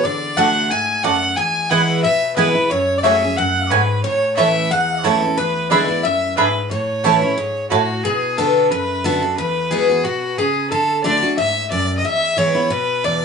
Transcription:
0.03 steel-string acoustic guitar D3, resonator guitar played with a steel bar D5, fiddle D5
0.37 steel-string acoustic guitar D3 A3 D4 F#4, mandolin A3 F#4 D5 A5, resonator guitar played with a steel bar F#5, fiddle F#5
0.70 steel-string acoustic guitar G#2, resonator guitar played with a steel bar G#5, fiddle G#5
1.03 steel-string acoustic guitar F#2, mandolin A3 F#4 D5 A5, resonator guitar played with a steel bar F#5, fiddle F#5
1.37 steel-string acoustic guitar E2, fiddle G#5, resonator guitar played with a steel bar G#5
1.70 steel-string acoustic guitar E3 G#3 B3 E4, mandolin B3 E4 B4 G#5, fiddle F#5, resonator guitar played with a steel bar F#5
2.03 steel-string acoustic guitar B2, fiddle E5, resonator guitar played with a steel bar E5
2.36 steel-string acoustic guitar E3 G#3 B3 E4, mandolin B3 E4 B4 G#5, fiddle B4, resonator guitar played with a steel bar B4
2.55 steel-string acoustic guitar B3 E4
2.70 steel-string acoustic guitar F#2, resonator guitar played with a steel bar C#5, fiddle C#5
2.98 resonator guitar played with a steel bar D5, fiddle D5
3.03 steel-string acoustic guitar F#3 A3 C#4 G#4, mandolin A3 F#4 C#5 G#5, fiddle E5, resonator guitar played with a steel bar E5
3.22 steel-string acoustic guitar C#4 G#4
3.37 steel-string acoustic guitar F#2, fiddle F#5, resonator guitar played with a steel bar F#5
3.70 steel-string acoustic guitar G#2, mandolin A3 F#4 C#5 G#5, fiddle B4, resonator guitar played with a steel bar B4
4.03 steel-string acoustic guitar A2, fiddle C#5, resonator guitar played with a steel bar C#5
4.37 steel-string acoustic guitar E3 A3 C#4 E4, mandolin A3 E4 C#5 A5, fiddle E5, resonator guitar played with a steel bar E5
4.71 steel-string acoustic guitar E2, resonator guitar played with a steel bar F#5, fiddle F#5
5.04 steel-string acoustic guitar E3 A3 C#4 E4, mandolin A3 E4 C#5 A5, fiddle A4, resonator guitar played with a steel bar A4
5.22 steel-string acoustic guitar C#4 E4
5.37 steel-string acoustic guitar E2, fiddle B4, resonator guitar played with a steel bar B4
5.70 steel-string acoustic guitar D3 G#3 B3 E4, mandolin D4 G#4 E5 B5, resonator guitar played with a steel bar D5, fiddle D5
5.88 steel-string acoustic guitar B3 E4
6.03 steel-string acoustic guitar F#2, resonator guitar played with a steel bar E5, fiddle E5
6.37 steel-string acoustic guitar G#2, mandolin D4 G#4 E5 B5, resonator guitar played with a steel bar B4, fiddle B4
6.70 steel-string acoustic guitar A2, resonator guitar played with a steel bar C#5, fiddle C#5
7.04 steel-string acoustic guitar E3 A3 C#4 E4, mandolin A3 E4 C#5 A5
7.21 steel-string acoustic guitar C#4 E4
7.38 steel-string acoustic guitar G#2
7.70 steel-string acoustic guitar A2, mandolin A3 E4 C#5 A5, fiddle F#4, resonator guitar played with a steel bar F#4
8.04 steel-string acoustic guitar B2, fiddle G#4, resonator guitar played with a steel bar G#4
8.37 steel-string acoustic guitar D3 B3 D4 F#4, fiddle A4, resonator guitar played with a steel bar A4
8.71 steel-string acoustic guitar F#2, fiddle B4, resonator guitar played with a steel bar B4
9.04 steel-string acoustic guitar D3 B3 D4 F#4, fiddle A4, resonator guitar played with a steel bar A4
9.22 steel-string acoustic guitar D4 F#4
9.37 steel-string acoustic guitar E2, fiddle B4, resonator guitar played with a steel bar B4
9.71 steel-string acoustic guitar E3 G#3 B3 F#4, fiddle G#4, resonator guitar played with a steel bar G#4
9.89 steel-string acoustic guitar B3 F#4
10.04 steel-string acoustic guitar B2, fiddle F#4, resonator guitar played with a steel bar F#4
10.38 steel-string acoustic guitar C#3, fiddle G#4, resonator guitar played with a steel bar G#4
10.70 steel-string acoustic guitar D3, fiddle A4, resonator guitar played with a steel bar A4
11.04 steel-string acoustic guitar D3 A3 D4 F#4, fiddle D5, resonator guitar played with a steel bar D5
11.23 steel-string acoustic guitar D4 F#4
11.37 steel-string acoustic guitar G#2, fiddle E5, resonator guitar played with a steel bar E5
11.71 steel-string acoustic guitar F#2, resonator guitar played with a steel bar D5, fiddle D5
11.97 fiddle D#5, resonator guitar played with a steel bar D#5
12.05 steel-string acoustic guitar E2, resonator guitar played with a steel bar E5, fiddle E5
12.37 steel-string acoustic guitar E3 G#3 B3 E4, resonator guitar played with a steel bar C#5, fiddle C#5
12.55 steel-string acoustic guitar B3 E4
12.70 steel-string acoustic guitar B2, resonator guitar played with a steel bar B4, fiddle B4
13.04 steel-string acoustic guitar E2, fiddle D5, resonator guitar played with a steel bar D5

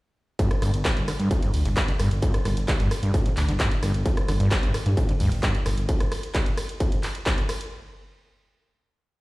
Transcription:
0.39 acid bass G2, kick, closed hi-hat, ride
0.51 cross-stick, closed hi-hat, ride
0.62 detuned saw bass G1, acid bass G2, cross-stick, closed hi-hat, open hi-hat, ride
0.74 detuned saw bass G1, closed hi-hat, ride
0.85 acid bass G#2, kick, snare, clap, closed hi-hat, ride
0.97 detuned saw bass G1, closed hi-hat, ride
1.08 acid bass D3, cross-stick, closed hi-hat, open hi-hat, ride
1.20 detuned saw bass G2, acid bass G2, closed hi-hat, ride
1.31 kick, closed hi-hat, ride
1.43 acid bass G2, closed hi-hat, ride
1.54 detuned saw bass D2, open hi-hat, ride
1.65 detuned saw bass G1, acid bass G#2, closed hi-hat, ride
1.76 kick, snare, clap, closed hi-hat, ride
1.88 acid bass D3, snare, closed hi-hat, ride
1.99 detuned saw bass G1, acid bass G2, cross-stick, closed hi-hat, open hi-hat, ride
2.11 detuned saw bass G1, closed hi-hat, ride
2.22 acid bass G2, kick, closed hi-hat, ride
2.34 cross-stick, snare, closed hi-hat, ride
2.45 detuned saw bass G1, acid bass G#2, cross-stick, closed hi-hat, open hi-hat, ride
2.57 detuned saw bass G1, snare, closed hi-hat, ride
2.68 acid bass D3, kick, snare, clap, closed hi-hat, ride
2.80 detuned saw bass G1, acid bass G2, snare, closed hi-hat, ride
2.91 cross-stick, closed hi-hat, open hi-hat, ride
3.03 detuned saw bass G2, acid bass G2, closed hi-hat, ride
3.14 kick, closed hi-hat, ride
3.26 acid bass G#2, closed hi-hat, ride
3.37 detuned saw bass D2, clap, closed hi-hat, open hi-hat, ride
3.49 detuned saw bass G1, acid bass D3, snare, closed hi-hat, ride
3.59 acid bass G2, kick, snare, clap, closed hi-hat, ride
3.71 snare, closed hi-hat, ride
3.83 detuned saw bass G1, acid bass G2, cross-stick, closed hi-hat, open hi-hat, ride
3.94 detuned saw bass G1, closed hi-hat, ride
4.06 acid bass G#2, kick, closed hi-hat, ride
4.17 cross-stick, closed hi-hat, ride
4.28 detuned saw bass G1, acid bass D3, cross-stick, closed hi-hat, open hi-hat, ride
4.40 detuned saw bass G1, acid bass G2, closed hi-hat, ride
4.51 kick, snare, clap, closed hi-hat, ride
4.63 detuned saw bass G1, acid bass G2, closed hi-hat, ride
4.74 cross-stick, closed hi-hat, open hi-hat, ride
4.86 detuned saw bass G2, acid bass G#2, closed hi-hat, ride
4.97 kick, closed hi-hat, ride
5.09 acid bass D3, closed hi-hat, ride
5.20 detuned saw bass D2, acid bass G2, open hi-hat, ride
5.32 detuned saw bass G1, closed hi-hat, ride
5.42 acid bass G2, kick, snare, clap, closed hi-hat, ride
5.55 snare, closed hi-hat, ride
5.65 detuned saw bass G1, acid bass G#2, cross-stick, closed hi-hat, open hi-hat, ride
5.77 detuned saw bass G1, closed hi-hat, ride
5.89 kick, closed hi-hat, ride
6.00 cross-stick, closed hi-hat, ride
6.12 cross-stick, open hi-hat, ride
6.23 closed hi-hat, ride
6.35 kick, clap, closed hi-hat, ride
6.46 closed hi-hat, ride
6.57 cross-stick, open hi-hat, ride
6.69 closed hi-hat, ride
6.80 kick, closed hi-hat, ride
6.92 closed hi-hat, ride
7.03 clap, open hi-hat, ride
7.15 closed hi-hat, ride
7.26 kick, clap, closed hi-hat, ride
7.38 closed hi-hat, ride
7.49 cross-stick, open hi-hat, ride
7.61 closed hi-hat, ride

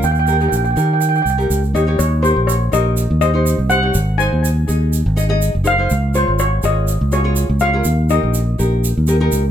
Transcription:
0.03 fingered electric bass D#2, steel pan G5, shaker
0.12 steel pan G5, shaker
0.19 steel pan G5
0.26 nylon-string guitar D#4 G4 A#4, steel pan G5, shaker
0.33 steel pan G5
0.40 nylon-string guitar D#4 G4 A#4, steel pan G5, shaker
0.49 fingered electric bass A#1, steel pan G5, shaker
0.56 steel pan G5
0.65 steel pan G5, shaker
0.71 steel pan G5
0.76 fingered electric bass D#3, nylon-string guitar D#4 G4 A#4, steel pan G5, shaker
0.85 steel pan G5
0.93 steel pan G5
1.01 steel pan G5, shaker
1.09 steel pan G5
1.15 steel pan G5, shaker
1.22 fingered electric bass C2, steel pan G5
1.26 steel pan G5, shaker
1.38 nylon-string guitar D#4 G4 A#4, shaker
1.50 fingered electric bass C#2, shaker
1.64 shaker
1.74 fingered electric bass D#2, nylon-string guitar D#4 G4 C#5, steel pan D#5, shaker
1.87 nylon-string guitar D#4 G4 C#5
1.99 fingered electric bass D#2, steel pan C#5, shaker
2.22 nylon-string guitar D#4 G4 A#4, steel pan C5, shaker
2.36 fingered electric bass A#1
2.47 steel pan C#5, shaker
2.72 fingered electric bass A#1, nylon-string guitar D#4 G4 A#4, steel pan D#5, shaker
2.97 shaker
3.10 fingered electric bass D#2
3.21 nylon-string guitar D#4 G4 C5, steel pan D#5, shaker
3.34 nylon-string guitar D#4 G4 C5
3.46 shaker
3.58 fingered electric bass C2
3.69 nylon-string guitar D#4 G4 C5, steel pan F#5, shaker
3.82 nylon-string guitar D#4 G4 C#5
3.94 fingered electric bass G#1, shaker
4.18 nylon-string guitar D#4 G#4 C5, steel pan G#5, shaker
4.33 fingered electric bass D#2
4.45 shaker
4.68 fingered electric bass D#2, nylon-string guitar D#4 G#4 D#5, shaker
4.93 shaker
5.06 fingered electric bass G#1
5.16 nylon-string guitar D#4 G#4 D#5, shaker
5.29 nylon-string guitar D#4 G#4 D#5
5.42 shaker
5.55 fingered electric bass F#1
5.64 nylon-string guitar D#4 G#4 C5, steel pan F5, shaker
5.78 nylon-string guitar D#4 G#4 C5
5.90 fingered electric bass C#2, shaker
6.14 nylon-string guitar F4 G#4 C#5, steel pan C5, shaker
6.28 fingered electric bass G#1
6.39 steel pan C#5, shaker
6.63 fingered electric bass G#1, nylon-string guitar F4 G#4 C#5, steel pan D#5, shaker
6.88 shaker
7.01 fingered electric bass C#2
7.12 nylon-string guitar F4 G#4 C#5, steel pan C#5, shaker
7.24 nylon-string guitar F4 G#4 C#5
7.36 shaker
7.50 fingered electric bass C#2
7.60 nylon-string guitar F4 G#4 C#5, steel pan F5, shaker
7.73 nylon-string guitar F4 G#4 A#4
7.84 fingered electric bass D#2, shaker
8.09 nylon-string guitar D#4 G4 A#4, steel pan D#5, shaker
8.23 fingered electric bass A#1
8.34 shaker
8.58 fingered electric bass A#1, nylon-string guitar D#4 G4 A#4, shaker
8.84 shaker
8.97 fingered electric bass D#2
9.07 nylon-string guitar D#4 G4 A#4, shaker
9.20 nylon-string guitar D#4 G4 A#4
9.32 fingered electric bass C#2, shaker

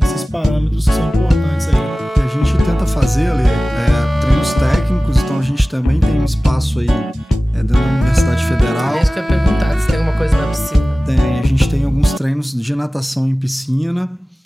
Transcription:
0.01 clean electric guitar F#3 A3 C#4 F#4, tonewheel organ C#4 D4 F#4, synth stab D4 F#4 C#5, kick, open hi-hat
0.27 tonewheel organ D2 A2, closed hi-hat
0.44 fingered electric bass A1, clean electric guitar A2, kick, closed hi-hat
0.71 tonewheel organ A2 E3
0.87 clean electric guitar E3 A3 C#4 F#4, tonewheel organ A3 C#4 F#4, tenor saxophone A3, synth stab F#4 A4 C#5, kick, closed hi-hat
1.14 fingered electric bass A1, clean electric guitar A2, tonewheel organ A2 E3, tenor saxophone B3, closed hi-hat
1.30 fingered electric bass E2, clean electric guitar E3, tenor saxophone C#4, kick, cross-stick, closed hi-hat
1.56 tonewheel organ A2 E3
1.73 clean electric guitar E3 A3 C#4 F#4, tonewheel organ A3 C#4 F#4, tenor saxophone A3, synth stab F#4 A4 C#5, kick, closed hi-hat
1.99 tonewheel organ A2 E3, muted clean electric guitar stroke, closed hi-hat
2.15 kick, closed hi-hat
2.42 fingered electric bass C#2, tonewheel organ A2 E3, clean electric guitar C#3
2.59 fingered electric bass G#1, clean electric guitar G#2 E3 A3 C#4 F#4, tonewheel organ A3 C#4 F#4, synth stab F#4 A4 C#5, kick, closed hi-hat
2.85 tonewheel organ A2 E3, closed hi-hat
3.02 fingered electric bass A1, clean electric guitar A2, tenor saxophone B3, kick, cross-stick, closed hi-hat
3.29 tonewheel organ A2 E3
3.44 clean electric guitar E3 A3 C#4 F#4, tonewheel organ A3 C#4 F#4, tenor saxophone C#4, synth stab F#4 A4 C#5, kick, open hi-hat
3.70 tonewheel organ A2 E3, closed hi-hat
3.87 fingered electric bass D2, clean electric guitar D3, tenor saxophone D4, kick, closed hi-hat
4.14 tonewheel organ D2 A2
4.30 clean electric guitar F#3 A3 C#4 F#4, tonewheel organ C#4 D4 F#4, synth stab D4 F#4 C#5, kick, closed hi-hat
4.56 fingered electric bass C#2, tonewheel organ D2 A2, clean electric guitar C#3, closed hi-hat
4.73 fingered electric bass A1, clean electric guitar A2, kick, cross-stick, closed hi-hat
4.99 tonewheel organ D2 A2
5.16 clean electric guitar F#3 A3 C#4 F#4, tonewheel organ C#4 D4 F#4, synth stab D4 F#4 C#5, kick, open hi-hat
5.42 tonewheel organ D2 A2, muted clean electric guitar stroke, closed hi-hat
5.58 kick, closed hi-hat
5.85 fingered electric bass C#2, tonewheel organ D2 A2, clean electric guitar C#3
6.02 fingered electric bass A1, clean electric guitar A2 F#3 A3 C#4 F#4, tonewheel organ C#4 D4 F#4, synth stab D4 F#4 C#5, kick, closed hi-hat
6.28 tonewheel organ D2 A2, closed hi-hat
6.45 fingered electric bass D2, clean electric guitar D3, kick, cross-stick, closed hi-hat
6.71 tonewheel organ D2 A2
6.88 clean electric guitar F#3 A3 C#4 F#4, tonewheel organ C#4 D4 F#4, synth stab D4 F#4 C#5, kick, closed hi-hat
7.13 tonewheel organ D2 A2, closed hi-hat
7.31 fingered electric bass A1, clean electric guitar A2, kick, closed hi-hat
7.57 tonewheel organ A2 E3
7.74 clean electric guitar E3 A3 C#4 F#4, tonewheel organ A3 C#4 F#4, tenor saxophone C#4, synth stab F#4 A4 C#5, kick, closed hi-hat
8.00 fingered electric bass A1, tonewheel organ A2 E3, clean electric guitar A2, tenor saxophone E4, closed hi-hat
8.17 fingered electric bass E2, clean electric guitar E3, kick, cross-stick, closed hi-hat
8.43 tonewheel organ A2 E3
8.59 clean electric guitar E3 A3 C#4 F#4, tonewheel organ A3 C#4 F#4, synth stab F#4 A4 C#5, tenor saxophone F#4, kick, closed hi-hat
8.86 tonewheel organ A2 E3, tenor saxophone E4, muted clean electric guitar stroke, closed hi-hat
9.02 tenor saxophone E4, kick, closed hi-hat
9.29 fingered electric bass C#2, tonewheel organ A2 E3, clean electric guitar C#3
9.45 fingered electric bass G#1, clean electric guitar G#2 E3 A3 C#4 F#4, tonewheel organ A3 C#4 F#4, synth stab F#4 A4 C#5, kick, closed hi-hat
9.71 tonewheel organ A2 E3, tenor saxophone F#4, closed hi-hat
9.88 fingered electric bass A1, clean electric guitar A2, tenor saxophone E4, kick, cross-stick, closed hi-hat
10.15 tonewheel organ A2 E3
10.31 clean electric guitar E3 A3 C#4 F#4, tonewheel organ A3 C#4 F#4, tenor saxophone D4, synth stab F#4 A4 C#5, kick, open hi-hat
10.57 tonewheel organ A2 E3, closed hi-hat
10.74 fingered electric bass D2, clean electric guitar D3, kick, closed hi-hat
11.01 tonewheel organ D2 A2
11.17 clean electric guitar F#3 A3 C#4 F#4, tonewheel organ C#4 D4 F#4, synth stab D4 F#4 C#5, kick, closed hi-hat
11.43 fingered electric bass C#2, tonewheel organ D2 A2, clean electric guitar C#3, closed hi-hat
11.60 fingered electric bass A1, clean electric guitar A2, kick, cross-stick, closed hi-hat
11.86 tonewheel organ D2 A2
12.03 clean electric guitar F#3 A3 C#4 F#4, tonewheel organ C#4 D4 F#4, synth stab D4 F#4 C#5, kick, closed hi-hat

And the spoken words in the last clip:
esses parâmetros que são importantes aí. E a gente tenta fazer, Lê, é, treinos técnicos, então a gente também tem um espaço aí é, dentro da Universidade Federal. É isso que eu ia perguntar, se tem alguma coisa na piscina. Tem, a gente tem alguns treinos de natação em piscina.